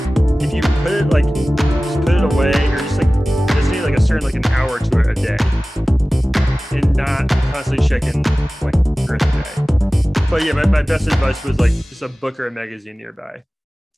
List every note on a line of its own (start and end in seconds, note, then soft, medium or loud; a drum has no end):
0.00 0.13 C3 medium
0.00 0.13 C4 medium
0.00 0.13 D4 medium
0.00 0.13 E4 medium
0.00 0.13 G4 loud
0.04 0.13 C2 medium
0.04 closed hi-hat soft
0.16 0.25 D2 loud
0.16 1.56 D3 medium
0.16 1.56 D4 medium
0.16 1.56 E4 medium
0.16 1.56 F4 medium
0.16 1.56 A4 medium
0.16 kick loud
0.16 closed hi-hat medium
0.28 0.37 D1 medium
0.28 closed hi-hat soft
0.40 0.49 D2 medium
0.40 open hi-hat loud
0.52 0.61 D2 medium
0.52 closed hi-hat soft
0.64 0.73 D2 loud
0.64 kick loud
0.64 clap loud
0.64 closed hi-hat medium
0.76 0.84 D2 medium
0.76 closed hi-hat soft
0.88 open hi-hat loud
1.00 1.08 D2 medium
1.00 closed hi-hat soft
1.11 1.20 A1 loud
1.11 kick loud
1.11 closed hi-hat medium
1.23 1.32 D2 medium
1.23 closed hi-hat soft
1.35 1.44 C2 medium
1.35 open hi-hat loud
1.47 1.56 D2 medium
1.47 closed hi-hat soft
1.59 1.68 D2 loud
1.59 2.04 D3 medium
1.59 2.04 D4 medium
1.59 2.04 E4 medium
1.59 2.04 F4 medium
1.59 2.04 A4 loud
1.59 kick loud
1.59 clap loud
1.59 closed hi-hat medium
1.71 1.80 D2 medium
1.71 closed hi-hat soft
1.83 open hi-hat loud
1.95 2.03 D2 medium
1.95 closed hi-hat soft
2.07 2.15 G1 loud
2.07 3.23 G2 medium
2.07 3.23 B3 medium
2.07 3.23 D4 medium
2.07 3.23 G4 medium
2.07 3.23 A4 loud
2.07 kick loud
2.07 closed hi-hat medium
2.18 2.27 G2 medium
2.18 closed hi-hat soft
2.30 2.39 G1 medium
2.30 kick medium
2.30 open hi-hat loud
2.42 2.51 G1 medium
2.42 closed hi-hat soft
2.54 2.63 G1 loud
2.54 kick loud
2.54 clap loud
2.54 closed hi-hat medium
2.66 2.75 G1 medium
2.66 closed hi-hat soft
2.78 clap medium
2.78 open hi-hat loud
2.90 2.99 G1 medium
2.90 closed hi-hat soft
3.02 3.11 G1 loud
3.02 kick loud
3.02 closed hi-hat medium
3.14 3.23 G1 medium
3.14 closed hi-hat soft
3.26 3.34 G1 loud
3.26 3.94 G2 medium
3.26 3.94 B3 medium
3.26 3.94 D4 medium
3.26 3.94 G4 medium
3.26 3.94 A4 loud
3.26 open hi-hat loud
3.38 3.46 G1 medium
3.38 open hi-hat medium
3.50 3.58 G1 loud
3.50 kick loud
3.50 clap loud
3.50 closed hi-hat medium
3.61 3.70 G1 medium
3.61 closed hi-hat soft
3.73 open hi-hat loud
3.85 3.94 G1 medium
3.85 closed hi-hat soft
3.97 4.06 A1 loud
3.97 kick loud
3.97 closed hi-hat medium
4.09 4.18 A2 medium
4.09 closed hi-hat soft
4.21 4.30 A1 loud
4.21 open hi-hat loud
4.33 4.42 A1 medium
4.33 closed hi-hat soft
4.45 4.53 A1 loud
4.45 kick loud
4.45 clap loud
4.45 closed hi-hat medium
4.57 4.65 A1 medium
4.57 closed hi-hat soft
4.69 open hi-hat loud
4.80 4.89 A1 medium
4.80 closed hi-hat soft
4.92 5.01 E2 loud
4.92 kick loud
4.92 closed hi-hat medium
5.04 5.13 A1 medium
5.04 closed hi-hat soft
5.16 5.25 G1 loud
5.16 open hi-hat loud
5.28 5.37 A1 medium
5.28 closed hi-hat soft
5.40 5.49 A1 loud
5.40 kick loud
5.40 clap loud
5.40 closed hi-hat medium
5.52 5.61 A1 medium
5.52 closed hi-hat soft
5.64 open hi-hat loud
5.76 5.84 A1 medium
5.76 closed hi-hat soft
5.88 5.96 C2 loud
5.88 kick loud
5.88 closed hi-hat medium
6.00 6.08 G1 medium
6.00 closed hi-hat soft
6.11 6.20 C2 loud
6.11 kick medium
6.11 open hi-hat loud
6.23 6.32 C2 medium
6.23 closed hi-hat soft
6.35 6.44 C2 loud
6.35 kick loud
6.35 clap loud
6.35 closed hi-hat medium
6.47 6.56 C2 medium
6.47 closed hi-hat soft
6.59 open hi-hat loud
6.71 6.80 C2 medium
6.71 closed hi-hat soft
6.83 6.92 G1 loud
6.83 kick loud
6.83 closed hi-hat medium
6.95 7.03 C2 medium
6.95 closed hi-hat soft
7.07 7.15 G1 medium
7.07 open hi-hat loud
7.18 7.27 C2 medium
7.18 closed hi-hat soft
7.30 7.39 C2 loud
7.30 kick loud
7.30 clap loud
7.30 closed hi-hat medium
7.42 7.51 C2 medium
7.42 closed hi-hat soft
7.54 open hi-hat loud
7.66 7.75 C2 medium
7.66 closed hi-hat soft
7.78 7.87 D2 loud
7.78 kick loud
7.78 closed hi-hat medium
7.90 7.99 D1 medium
7.90 closed hi-hat soft
8.02 8.11 D2 loud
8.02 open hi-hat loud
8.14 8.23 D2 medium
8.14 closed hi-hat soft
8.26 8.34 D2 loud
8.26 kick loud
8.26 clap loud
8.26 closed hi-hat medium
8.38 8.46 D2 medium
8.38 closed hi-hat soft
8.50 open hi-hat loud
8.61 8.70 D2 medium
8.61 closed hi-hat soft
8.73 8.82 A1 loud
8.73 kick loud
8.73 closed hi-hat medium
8.85 8.94 D2 medium
8.85 closed hi-hat soft
8.97 9.06 C2 medium
8.97 open hi-hat loud
9.09 9.18 D2 medium
9.09 closed hi-hat soft
9.21 9.30 D2 loud
9.21 kick loud
9.21 clap loud
9.21 closed hi-hat medium
9.33 9.42 D2 medium
9.33 closed hi-hat soft
9.45 open hi-hat loud
9.57 9.65 D2 medium
9.57 closed hi-hat soft
9.69 9.77 G1 loud
9.69 kick loud
9.69 closed hi-hat medium
9.80 9.89 G2 medium
9.80 closed hi-hat soft
9.92 10.01 G1 medium
9.92 kick medium
9.92 open hi-hat loud
10.04 10.13 G1 medium
10.04 closed hi-hat soft
10.16 10.25 G1 loud
10.16 kick loud
10.16 clap loud
10.16 closed hi-hat medium
10.28 10.37 G1 medium
10.28 closed hi-hat soft
10.40 clap medium
10.40 open hi-hat loud
10.52 10.61 G1 medium
10.52 closed hi-hat soft
10.64 10.72 G2 loud
10.64 kick loud
10.64 closed hi-hat medium
10.76 10.84 G1 medium
10.76 closed hi-hat soft
10.87 10.96 G1 loud
10.87 open hi-hat loud
10.99 11.08 G1 medium
10.99 open hi-hat medium
11.11 11.20 G1 loud
11.11 kick loud
11.11 clap loud
11.11 closed hi-hat medium
11.23 11.32 G2 medium
11.23 closed hi-hat soft
11.35 open hi-hat loud
11.47 11.56 G1 medium
11.47 closed hi-hat soft
11.59 11.81 A1 loud
11.59 kick loud
11.59 crash medium